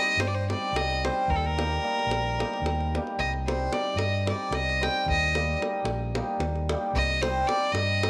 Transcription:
Already playing: hammered dulcimer G3 C4 D#4 G4, fiddle D#5
0.17 fingered electric bass G2, fiddle C5, davul high
0.28 fiddle D5
0.35 fiddle C5
0.49 hammered dulcimer G3 C4 D#4 G4, fiddle D5, davul high
0.73 fingered electric bass C2, fiddle D#5, davul high
0.90 davul high
1.05 hammered dulcimer G3 C4 D#4 G4, fiddle C5, davul high
1.28 fingered electric bass D#2, fiddle A#4, davul low
1.36 fiddle A4
1.44 fiddle A#4, davul high
1.56 hammered dulcimer G3 A#3 D#4 G4, davul high
1.73 davul high
1.82 hammered dulcimer G3 A#3 D#4 G4
1.99 davul high
2.07 fingered electric bass A#1
2.11 davul high
2.38 hammered dulcimer G3 A#3 D#4 G4, davul high
2.54 davul high
2.62 fingered electric bass D#2
2.66 davul high
2.80 davul high
2.95 hammered dulcimer G3 A#3 D#4 G4, davul high
3.07 davul high
3.19 fingered electric bass C2, fiddle D#5, davul low
3.34 davul high
3.47 hammered dulcimer G3 C4 D#4 G4, fiddle C5, davul high
3.72 hammered dulcimer G3 C4 D#4 G4, fiddle D5, davul high
3.96 fingered electric bass G2, fiddle D#5, davul high
4.25 hammered dulcimer G3 C4 D#4 G4, fiddle D5, davul high
4.51 fingered electric bass C2, fiddle D#5, davul high
4.69 davul high
4.81 hammered dulcimer G3 C4 D#4 G4, fiddle G5, davul high
5.06 fingered electric bass D#2, fiddle D#5, davul low
5.23 davul high
5.35 hammered dulcimer G3 A#3 D#4 G4, davul high
5.60 hammered dulcimer G3 A#3 D#4 G4, davul high
5.84 fingered electric bass A#1, davul high
6.15 hammered dulcimer G3 A#3 D#4 G4, davul high
6.39 fingered electric bass D#2, davul high
6.56 davul high
6.69 hammered dulcimer G3 A#3 D#4 G4, davul high
6.93 fingered electric bass C2, fiddle D#5, davul low
7.10 davul high
7.22 hammered dulcimer G3 C4 D#4 G4, fiddle C5, davul high
7.48 hammered dulcimer G3 C4 D#4 G4, fiddle D5, davul high
7.73 fingered electric bass G2, fiddle D#5, davul high
8.03 hammered dulcimer G3 C4 D#4 G4, davul high

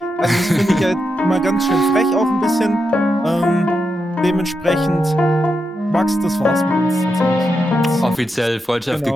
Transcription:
Already playing: felt piano F4
0.17 bass clarinet F3, felt piano F4
0.43 bass clarinet G#3
0.68 felt piano D#4
0.81 bass clarinet A#3
0.94 bass clarinet C4
1.18 bass clarinet C#4, felt piano D#4
1.69 felt piano F#4
1.93 felt piano F#4
2.20 bass clarinet C4
2.43 bass clarinet A#3, felt piano D#4
2.93 bass clarinet G#3, felt piano C#4
3.19 bass clarinet A#3
3.43 bass clarinet G#3, felt piano F4
3.67 bass clarinet F#3, felt piano F4
3.96 bass clarinet F3
4.17 felt piano D#4
4.68 bass clarinet D#3, felt piano C#4
5.18 felt piano F4
5.44 felt piano F4
5.70 bass clarinet G#3
5.95 felt piano D#4
6.45 string section C#3 F#3 A#3 D#4, bass clarinet F#3, felt piano C#4
6.71 felt piano D#4
7.20 felt piano C4
7.47 bass clarinet F3
7.71 bass clarinet D#3, felt piano A#3
7.97 bass clarinet F#3

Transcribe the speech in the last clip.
Also das finde ich ja mal ganz schön frech auch ein bisschen. Ähm, dementsprechend, Max, das war's mit uns tatsächlich. Jetzt, Offiziell Freundschaft genau.